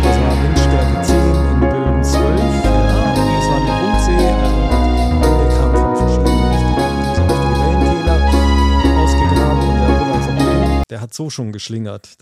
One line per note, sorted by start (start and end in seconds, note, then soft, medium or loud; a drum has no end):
0.00 0.53 C#2 medium
0.00 0.56 C#3 medium
0.00 0.04 C#4 medium
0.00 0.50 C#4 medium
0.00 0.04 F4 medium
0.00 0.04 G#4 medium
0.00 2.65 A#4 medium
0.00 0.05 C#5 medium
0.00 tambourine medium
0.00 downlifter medium
0.04 0.51 F4 medium
0.04 0.51 G#4 medium
0.04 0.51 C#5 medium
0.04 0.31 F#5 medium
0.30 1.30 F5 medium
0.30 tambourine medium
0.55 0.94 C#2 loud
0.55 1.30 C#3 medium
0.55 1.02 C#4 medium
0.55 1.02 F4 medium
0.55 1.03 G#4 medium
0.55 1.03 C#5 medium
0.55 tambourine medium
0.81 tambourine soft
0.97 1.07 F2 medium
1.08 1.71 C#2 loud
1.08 1.54 C#4 medium
1.08 1.55 F4 medium
1.08 1.55 G#4 medium
1.08 1.55 C#5 medium
1.08 tambourine medium
1.34 tambourine soft
1.61 2.07 C#4 medium
1.61 2.07 F4 medium
1.61 2.07 G#4 medium
1.61 2.07 C#5 loud
1.86 2.60 C#2 loud
2.12 2.58 C#4 medium
2.12 2.19 E4 medium
2.12 2.59 G#4 medium
2.12 2.59 D#5 medium
2.12 2.26 D#5 medium
2.12 tambourine medium
2.19 2.62 F4 medium
2.37 2.63 F5 medium
2.37 tambourine soft
2.64 3.01 G#1 loud
2.64 3.37 G#2 medium
2.64 3.10 C4 medium
2.64 3.10 D#4 medium
2.64 3.10 G#4 medium
2.64 3.10 C5 medium
2.64 3.17 G#5 loud
2.64 tambourine medium
2.89 tambourine medium
3.05 3.15 C2 medium
3.16 3.78 G#1 medium
3.16 3.62 C4 medium
3.16 3.62 D#4 medium
3.16 3.62 G#4 medium
3.16 3.62 C5 medium
3.16 3.68 A#5 loud
3.16 tambourine medium
3.41 tambourine soft
3.67 4.13 C4 medium
3.67 4.13 D#4 medium
3.67 4.14 G#4 medium
3.67 4.14 C5 medium
3.67 4.19 G#5 loud
3.67 tambourine soft
3.93 4.67 G#1 medium
3.93 tambourine soft
4.18 4.65 C4 medium
4.18 4.65 D#4 medium
4.18 4.65 G#4 medium
4.18 4.65 C5 medium
4.18 4.45 F#5 loud
4.18 tambourine medium
4.45 5.49 F5 loud
4.45 tambourine soft
4.69 5.08 B1 medium
4.69 5.44 B2 medium
4.69 5.16 B3 medium
4.69 5.16 D#4 medium
4.69 5.16 F#4 medium
4.69 5.17 B4 medium
4.69 tambourine medium
4.97 tambourine soft
5.11 5.21 D#2 medium
5.21 5.85 B1 medium
5.21 5.68 B3 medium
5.21 5.68 D#4 medium
5.21 5.68 F#4 medium
5.21 5.68 A#4 medium
5.21 tambourine medium
5.50 tambourine soft
5.73 6.20 B3 medium
5.73 6.20 D#4 medium
5.73 6.20 F#4 medium
5.73 6.20 B4 medium
6.00 6.73 B1 medium
6.00 tambourine soft
6.25 6.71 B3 medium
6.25 6.71 D#4 medium
6.25 6.72 F#4 medium
6.25 6.72 B4 medium
6.25 6.50 F#5 medium
6.25 tambourine medium
6.52 7.26 G#5 loud
6.52 tambourine soft
6.77 7.15 C#2 loud
6.77 7.51 C#3 medium
6.77 7.23 C#4 medium
6.77 7.23 F4 medium
6.77 7.23 G#4 medium
6.77 7.23 C#5 medium
6.77 tambourine medium
7.04 tambourine medium
7.17 7.28 F2 medium
7.27 7.92 C#2 medium
7.27 7.75 C#4 medium
7.27 7.75 F4 medium
7.27 7.75 G#4 medium
7.27 7.75 B4 medium
7.27 7.76 G#5 medium
7.27 tambourine medium
7.55 tambourine soft
7.78 8.27 C#4 medium
7.78 8.27 F4 medium
7.78 8.27 G#4 medium
7.78 8.28 C#5 medium
7.78 8.28 G#5 loud
7.78 tambourine soft
8.07 8.80 C#2 medium
8.07 tambourine soft
8.31 8.79 C#4 medium
8.31 8.79 F4 medium
8.31 8.79 G#4 medium
8.31 8.79 C#5 medium
8.31 8.83 B5 loud
8.31 tambourine medium
8.58 tambourine soft
8.81 9.22 C#2 medium
8.81 9.58 C#3 medium
8.81 9.30 C#4 medium
8.81 9.30 F4 medium
8.81 9.31 G#4 medium
8.81 9.31 C#5 medium
8.81 9.60 A#5 loud
8.81 tambourine medium
9.09 tambourine medium
9.24 9.35 F2 medium
9.35 9.99 C#2 loud
9.35 9.82 C#4 medium
9.35 9.82 F4 medium
9.35 9.82 G#4 medium
9.35 9.83 A#4 medium
9.35 tambourine medium
9.60 10.34 G#5 loud
9.60 tambourine soft
9.88 10.34 C#4 medium
9.88 10.34 F4 medium
9.88 10.34 G#4 medium
9.88 10.34 C#5 medium
9.88 tambourine soft
10.13 10.84 C#2 loud
10.13 tambourine soft
10.37 10.84 C#4 medium
10.37 10.47 D#4 medium
10.37 10.84 G#4 medium
10.37 10.64 D#5 medium
10.37 10.84 D#5 medium
10.37 tambourine medium
10.46 10.84 F4 medium
10.63 10.84 F5 medium
10.63 tambourine soft